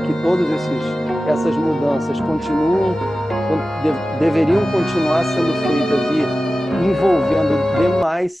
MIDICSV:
0, 0, Header, 1, 5, 480
1, 0, Start_track
1, 0, Key_signature, -5, "major"
1, 0, Tempo, 1123596
1, 940, Time_signature, 4, 2, 24, 8
1, 1419, Tempo, 1204819
1, 1899, Tempo, 1121495
1, 2379, Tempo, 1058201
1, 3459, End_track
2, 0, Start_track
2, 0, Title_t, "Violin"
2, 0, Program_c, 0, 40
2, 0, Note_on_c, 0, 72, 47
2, 463, Note_on_c, 0, 70, 43
2, 469, Note_off_c, 0, 72, 0
2, 939, Note_off_c, 0, 70, 0
2, 943, Note_on_c, 0, 70, 60
2, 1414, Note_on_c, 0, 68, 53
2, 1420, Note_off_c, 0, 70, 0
2, 1898, Note_on_c, 0, 75, 58
2, 1904, Note_off_c, 0, 68, 0
2, 2863, Note_off_c, 0, 75, 0
2, 2866, Note_on_c, 0, 73, 59
2, 3459, Note_off_c, 0, 73, 0
2, 3459, End_track
3, 0, Start_track
3, 0, Title_t, "Violin"
3, 0, Program_c, 1, 40
3, 466, Note_on_c, 1, 66, 43
3, 829, Note_off_c, 1, 66, 0
3, 1412, Note_on_c, 1, 65, 37
3, 1785, Note_off_c, 1, 65, 0
3, 2380, Note_on_c, 1, 66, 46
3, 2751, Note_off_c, 1, 66, 0
3, 3339, Note_on_c, 1, 65, 44
3, 3459, Note_off_c, 1, 65, 0
3, 3459, End_track
4, 0, Start_track
4, 0, Title_t, "Grand piano"
4, 0, Program_c, 2, 0
4, 0, Control_c, 2, 64, 127
4, 0, Note_on_c, 2, 51, 29
4, 0, Note_on_c, 2, 58, 24
4, 0, Note_on_c, 2, 66, 30
4, 0, Note_on_c, 2, 72, 32
4, 48, Note_off_c, 2, 58, 0
4, 100, Note_off_c, 2, 66, 0
4, 100, Note_on_c, 2, 66, 30
4, 174, Note_off_c, 2, 51, 0
4, 222, Note_on_c, 2, 51, 28
4, 296, Note_off_c, 2, 66, 0
4, 343, Note_on_c, 2, 58, 28
4, 417, Note_off_c, 2, 51, 0
4, 456, Note_off_c, 2, 72, 0
4, 456, Note_on_c, 2, 72, 31
4, 536, Note_off_c, 2, 58, 0
4, 578, Note_on_c, 2, 66, 28
4, 651, Note_off_c, 2, 72, 0
4, 696, Note_on_c, 2, 51, 28
4, 771, Note_off_c, 2, 66, 0
4, 814, Note_on_c, 2, 58, 26
4, 889, Note_off_c, 2, 51, 0
4, 935, Note_on_c, 2, 37, 32
4, 936, Note_off_c, 2, 58, 0
4, 948, Control_c, 2, 64, 0
4, 1010, Control_c, 2, 64, 127
4, 1049, Note_on_c, 2, 65, 31
4, 1168, Note_on_c, 2, 44, 29
4, 1244, Note_off_c, 2, 65, 0
4, 1286, Note_on_c, 2, 56, 29
4, 1365, Note_off_c, 2, 44, 0
4, 1411, Note_on_c, 2, 73, 36
4, 1483, Note_off_c, 2, 56, 0
4, 1525, Note_on_c, 2, 65, 33
4, 1605, Note_off_c, 2, 73, 0
4, 1647, Note_on_c, 2, 44, 33
4, 1727, Note_off_c, 2, 65, 0
4, 1772, Note_on_c, 2, 56, 28
4, 1846, Note_off_c, 2, 44, 0
4, 1879, Note_off_c, 2, 37, 0
4, 1886, Note_on_c, 2, 36, 46
4, 1894, Note_off_c, 2, 56, 0
4, 1905, Control_c, 2, 64, 0
4, 1990, Control_c, 2, 64, 127
4, 2014, Note_on_c, 2, 66, 31
4, 2137, Note_on_c, 2, 48, 31
4, 2208, Note_off_c, 2, 66, 0
4, 2256, Note_on_c, 2, 57, 31
4, 2329, Note_off_c, 2, 48, 0
4, 2373, Note_on_c, 2, 75, 37
4, 2452, Note_off_c, 2, 57, 0
4, 2496, Note_on_c, 2, 66, 34
4, 2573, Note_off_c, 2, 75, 0
4, 2626, Note_on_c, 2, 48, 32
4, 2693, Note_off_c, 2, 66, 0
4, 2748, Note_on_c, 2, 57, 30
4, 2816, Note_off_c, 2, 48, 0
4, 2838, Note_off_c, 2, 36, 0
4, 2863, Note_on_c, 2, 37, 42
4, 2865, Note_off_c, 2, 57, 0
4, 2870, Control_c, 2, 64, 0
4, 2948, Control_c, 2, 64, 127
4, 2984, Note_on_c, 2, 68, 33
4, 3098, Note_on_c, 2, 44, 32
4, 3172, Note_off_c, 2, 68, 0
4, 3220, Note_on_c, 2, 56, 33
4, 3289, Note_off_c, 2, 44, 0
4, 3329, Note_on_c, 2, 77, 39
4, 3410, Note_off_c, 2, 56, 0
4, 3459, Note_off_c, 2, 37, 0
4, 3459, Note_off_c, 2, 77, 0
4, 3459, End_track
5, 0, Start_track
5, 0, Title_t, "Cello"
5, 0, Program_c, 3, 42
5, 471, Note_on_c, 3, 58, 38
5, 831, Note_off_c, 3, 58, 0
5, 1416, Note_on_c, 3, 56, 37
5, 1788, Note_off_c, 3, 56, 0
5, 2373, Note_on_c, 3, 57, 44
5, 2747, Note_off_c, 3, 57, 0
5, 3329, Note_on_c, 3, 56, 40
5, 3459, Note_off_c, 3, 56, 0
5, 3459, End_track
0, 0, End_of_file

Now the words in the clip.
que todas essas mudanças continuam, deveriam continuar sendo feitas e envolvendo demais